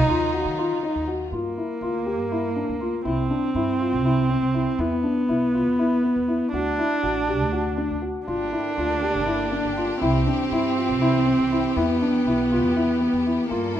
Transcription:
0.00 1.28 D#3 medium
0.00 1.28 F#3 medium
0.00 1.03 D#4 loud
0.00 1.28 F4 medium
0.07 0.43 D#2 medium
0.07 0.26 F4 medium
0.33 0.50 F#4 medium
0.45 0.69 D#3 medium
0.58 0.75 F4 medium
0.83 1.00 D#4 medium
0.95 1.30 D#2 medium
1.07 1.24 F#4 medium
1.32 1.55 G2 medium
1.32 3.01 A#3 medium
1.32 1.49 F4 medium
1.57 1.74 E4 soft
1.81 2.19 D2 medium
1.81 1.99 F4 medium
2.06 2.23 G4 medium
2.19 2.66 G2 medium
2.32 2.48 E4 medium
2.56 2.73 D4 medium
2.69 2.92 D2 medium
2.81 2.98 F4 medium
3.05 3.29 C2 medium
3.05 4.81 C4 medium
3.05 3.22 E4 medium
3.31 3.48 D4 medium
3.55 3.94 G2 medium
3.55 3.72 E4 medium
3.80 3.97 F4 medium
3.93 4.40 C2 medium
4.05 4.22 E4 medium
4.30 4.47 C4 medium
4.41 4.65 C2 medium
4.54 4.71 E4 medium
4.78 5.02 E2 medium
4.78 6.52 B3 medium
4.78 4.96 E4 medium
5.04 5.21 D4 medium
5.28 5.66 B1 medium
5.28 5.46 E4 medium
5.54 5.71 F4 medium
5.66 6.13 E2 medium
5.79 5.96 E4 medium
6.04 6.21 B3 medium
6.16 6.40 E2 medium
6.28 6.45 E4 medium
6.52 6.77 D2 medium
6.52 7.98 D4 medium
6.52 6.71 F#4 medium
6.78 6.95 E4 medium
7.03 7.41 A1 medium
7.03 7.20 F#4 medium
7.28 7.45 G4 medium
7.41 7.88 D2 medium
7.52 7.70 F#4 medium
7.77 7.95 D4 medium
7.90 8.14 D2 medium
8.02 8.19 F#4 medium
8.27 8.51 G1 medium
8.27 10.00 D3 medium
8.27 10.01 A#3 medium
8.27 9.98 D4 medium
8.27 8.44 F4 medium
8.27 13.47 G4 medium
8.52 8.70 E4 medium
8.77 9.16 D2 medium
8.77 8.94 F4 medium
9.02 9.20 G4 medium
9.15 9.62 G1 medium
9.26 9.44 E4 medium
9.52 9.69 D4 medium
9.64 9.88 G1 medium
9.77 9.94 F4 medium
10.01 10.25 C2 medium
10.01 13.47 E3 medium
10.01 11.78 C4 medium
10.01 11.75 C4 medium
10.01 10.19 E4 medium
10.26 10.44 D4 medium
10.51 10.91 G2 medium
10.51 10.69 E4 medium
10.77 10.94 F4 medium
10.89 11.36 C2 medium
11.01 11.19 E4 medium
11.26 11.43 C4 medium
11.38 11.62 C2 medium
11.52 11.69 E4 medium
11.76 12.00 E2 medium
11.76 13.49 B3 medium
11.76 11.94 E4 medium
12.02 12.19 D4 medium
12.25 12.62 B1 medium
12.25 12.44 E4 medium
12.51 12.68 F4 medium
12.62 13.10 E2 medium
12.76 12.93 E4 medium
13.01 13.18 B3 medium
13.13 13.37 E2 medium
13.26 13.43 E4 medium
13.49 13.74 G2 medium
13.49 13.79 G3 medium
13.49 13.79 A#3 medium
13.49 13.68 F4 medium
13.49 13.79 A4 medium
13.75 13.79 E4 medium

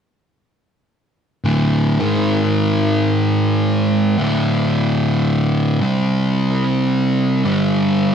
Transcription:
1.44 1.98 D2 medium
1.44 1.98 A2 medium
1.44 1.98 D3 medium
1.99 4.16 G#2 medium
1.99 4.17 D#3 medium
1.99 4.17 G#3 medium
4.18 5.80 D2 medium
4.18 5.80 A2 medium
4.18 5.81 D3 loud
5.80 7.43 C3 medium
5.80 7.43 G3 loud
5.80 7.44 C4 medium
7.45 8.14 G2 medium
7.45 8.14 D3 medium
7.45 8.14 G3 medium

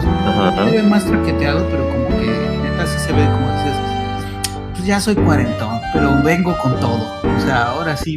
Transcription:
0.02 1.02 E2 medium
0.02 1.03 E2 medium
0.02 1.02 E3 medium
0.02 1.03 F#3 medium
0.02 1.02 G3 soft
0.02 1.03 G3 medium
0.02 1.02 B3 medium
0.02 1.03 E4 medium
0.02 0.59 G5 loud
0.57 0.95 E5 loud
1.06 2.04 E2 medium
1.06 2.05 E2 medium
1.06 2.05 E3 medium
1.06 2.04 A3 medium
1.06 2.05 A3 medium
1.06 2.05 C#4 medium
1.06 2.05 E4 medium
1.06 2.06 A4 medium
1.06 2.12 C#5 medium
2.08 3.07 D2 medium
2.08 3.08 D2 medium
2.08 3.07 D3 medium
2.08 3.06 F#3 medium
2.08 3.07 A3 medium
2.08 3.07 D4 medium
2.08 3.08 D4 medium
2.08 3.08 F#4 medium
2.08 2.29 E5 medium
2.12 3.09 A4 medium
2.28 2.46 D5 medium
2.44 2.61 E5 medium
2.62 3.14 D5 medium
3.10 5.08 G1 medium
3.10 5.08 G2 medium
3.10 5.07 G3 medium
3.10 5.08 A3 medium
3.10 5.07 B3 medium
3.10 5.08 B3 medium
3.10 5.08 D4 medium
3.10 5.08 G4 medium
3.10 4.67 G5 medium
3.14 5.09 A4 medium
5.17 5.40 G1 medium
5.17 5.40 G2 medium
5.17 5.39 F3 medium
5.17 5.40 A#3 medium
5.17 5.40 D4 medium
5.17 5.40 G4 medium
5.17 6.75 F5 medium
5.45 5.58 D#5 medium
5.59 5.64 D5 medium
5.70 5.76 F5 medium
5.83 5.96 G5 medium
5.94 6.17 D2 medium
5.94 6.17 D3 medium
5.94 6.17 F3 medium
5.94 6.17 A#3 medium
5.94 6.17 D4 medium
5.94 6.17 G4 medium
5.94 6.21 F5 medium
6.24 6.35 F5 medium
6.49 6.72 D#5 medium
6.71 6.94 G1 medium
6.71 6.95 G1 medium
6.71 6.94 G2 soft
6.71 6.94 F3 soft
6.71 6.94 A#3 soft
6.71 6.94 D4 soft
6.71 6.94 G4 soft
6.71 7.22 D5 medium
6.71 7.24 G5 medium
7.24 7.46 G1 medium
7.24 7.46 G2 medium
7.24 7.46 D#3 medium
7.24 7.46 G3 medium
7.24 7.46 A#3 medium
7.24 7.46 G4 medium
7.24 8.04 G5 medium
7.28 7.62 A#4 medium
7.64 8.00 D5 medium
8.00 8.04 G1 medium

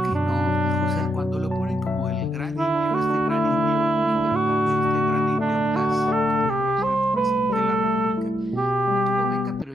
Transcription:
0.00 0.28 B2 medium
0.00 0.46 F#3 soft
0.11 2.18 F#2 medium
0.11 1.14 D4 medium
0.28 0.64 B2 soft
0.46 0.81 F#3 soft
0.65 0.99 B2 soft
0.83 1.16 F#3 soft
1.00 1.34 B2 soft
1.17 1.50 F#3 medium
1.35 1.68 B2 soft
1.51 1.85 F#3 soft
1.51 1.84 A5 medium
1.69 2.02 B2 soft
1.86 2.20 F#3 soft
1.86 2.19 E5 medium
2.03 2.21 B2 soft
2.22 2.55 D3 medium
2.39 2.74 D4 soft
2.56 3.62 D3 soft
2.56 2.95 E4 medium
2.75 3.09 D4 soft
2.91 3.26 A3 soft
2.91 3.28 F#4 medium
3.10 3.44 D4 soft
3.27 3.96 A3 medium
3.27 4.37 E4 medium
3.45 3.78 D4 soft
3.63 4.66 D3 soft
3.79 4.15 D4 soft
3.98 5.02 A3 soft
4.16 4.48 D4 soft
4.31 6.38 A2 medium
4.31 5.39 F#4 medium
4.49 4.84 D4 soft
4.67 5.74 D3 soft
4.85 5.20 D4 soft
5.03 5.37 A3 soft
5.21 5.54 D4 soft
5.38 6.07 A3 medium
5.38 5.77 D4 medium
5.55 5.90 D4 soft
5.74 6.42 D3 soft
5.74 6.13 F#4 medium
5.74 5.90 A5 medium
5.92 6.24 D4 soft
5.92 6.07 F#5 medium
6.08 6.42 A3 soft
6.08 6.51 A4 medium
6.08 6.40 D5 medium
6.25 6.42 D4 soft
6.45 8.50 C3 medium
6.49 6.84 G4 medium
6.78 7.48 G3 soft
6.83 7.15 C5 medium
7.14 7.82 A3 soft
7.14 7.54 B4 medium
7.49 8.50 G3 soft
7.49 8.20 A4 medium
7.83 8.51 A3 soft
8.17 8.52 E4 soft
8.53 9.62 B2 medium
8.57 9.56 G4 medium
8.88 9.62 G3 soft
9.25 9.62 B3 soft

